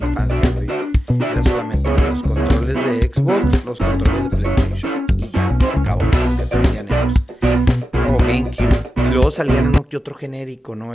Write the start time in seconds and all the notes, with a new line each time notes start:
Already playing: B1 D4
0.04 muted clean electric guitar stroke, closed hi-hat
0.16 B1, muted clean electric guitar stroke, open hi-hat
0.30 D4 F#4 A4 D5, closed hi-hat
0.43 B1, kick, snare
0.57 muted clean electric guitar stroke, closed hi-hat
0.68 D4 F#4 A4 D5, open hi-hat
0.82 muted clean electric guitar stroke, closed hi-hat
0.94 muted fingered electric bass stroke, kick, closed hi-hat
1.07 B2, muted clean electric guitar stroke, closed hi-hat
1.20 D4 F#4 A4 D5, open hi-hat
1.34 B1, muted clean electric guitar stroke, closed hi-hat
1.45 D4 F#4 A4 D5, kick, snare
1.59 muted clean electric guitar stroke, closed hi-hat
1.71 C#2, muted clean electric guitar stroke, open hi-hat
1.85 B3 E4 G#4 C#5, closed hi-hat
1.96 B3 E4 G#4 C#5, kick, closed hi-hat
2.10 muted clean electric guitar stroke, closed hi-hat
2.23 C#2, muted clean electric guitar stroke, open hi-hat
2.36 B3 E4 G#4 C#5, closed hi-hat
2.50 C#2, kick, snare
2.62 muted clean electric guitar stroke, closed hi-hat
2.74 B3 E4 G#4 C#5, open hi-hat
2.90 muted clean electric guitar stroke, closed hi-hat
3.02 muted fingered electric bass stroke, kick, closed hi-hat
3.16 C#3, muted clean electric guitar stroke, closed hi-hat
3.27 B3 E4 G#4 C#5, open hi-hat
3.42 C#2, muted clean electric guitar stroke, closed hi-hat
3.53 muted clean electric guitar stroke, kick, snare
3.66 muted clean electric guitar stroke, closed hi-hat
3.79 F#1 C#4 E4 A4 C#5, open hi-hat
3.93 muted clean electric guitar stroke, closed hi-hat
4.05 C#4 E4 A4 C#5, kick, closed hi-hat
4.19 muted clean electric guitar stroke, closed hi-hat
4.30 F#1, muted clean electric guitar stroke, open hi-hat
4.44 C#4 E4 A4 C#5, closed hi-hat
4.57 F#1, kick, snare
4.71 muted clean electric guitar stroke, closed hi-hat
4.83 C#4 E4 A4 C#5, open hi-hat
4.96 muted clean electric guitar stroke, closed hi-hat
5.08 F#1, kick, closed hi-hat
5.22 muted clean electric guitar stroke, closed hi-hat
5.34 F#2 C#4 E4 A4 C#5, open hi-hat
5.49 B1, muted clean electric guitar stroke, closed hi-hat
5.60 C#4 E4 A4 C#5, kick, snare
5.74 C#2, muted clean electric guitar stroke, high tom
5.86 A1, muted clean electric guitar stroke, mid tom
6.00 A#1 C#4 E4 A4 C#5, floor tom
6.12 B1 B3 F#4 A4 D5, kick, crash
6.26 muted clean electric guitar stroke, closed hi-hat
6.37 muted clean electric guitar stroke, open hi-hat
6.51 A1 B3 F#4 A4 D5, closed hi-hat
6.64 kick, snare
6.78 muted clean electric guitar stroke, closed hi-hat
6.89 B1 B3 F#4 A4 D5, open hi-hat
7.03 muted clean electric guitar stroke, closed hi-hat
7.15 kick, closed hi-hat
7.28 muted clean electric guitar stroke, closed hi-hat
7.41 B1 B3 F#4 A4 D5, open hi-hat
7.55 muted clean electric guitar stroke, closed hi-hat
7.67 B2, muted clean electric guitar stroke, kick, snare
7.81 muted clean electric guitar stroke, closed hi-hat
7.93 B1 B3 F#4 A4 D5, open hi-hat
8.07 A#1, muted clean electric guitar stroke, closed hi-hat
8.19 B1 B3 F#4 A4 D5, kick, closed hi-hat
8.33 muted clean electric guitar stroke, closed hi-hat
8.44 muted clean electric guitar stroke, open hi-hat
8.58 A1 B3 F#4 A4 D5, closed hi-hat
8.71 kick, snare
8.85 muted clean electric guitar stroke, closed hi-hat
8.96 B1 B3 F#4 A4 D5, open hi-hat
9.10 muted clean electric guitar stroke, closed hi-hat
9.22 kick, closed hi-hat
9.36 muted clean electric guitar stroke, closed hi-hat
9.48 B1 B3 F#4 A4 D5, open hi-hat
9.61 muted clean electric guitar stroke, closed hi-hat
9.73 B2 B3 F#4 A4, kick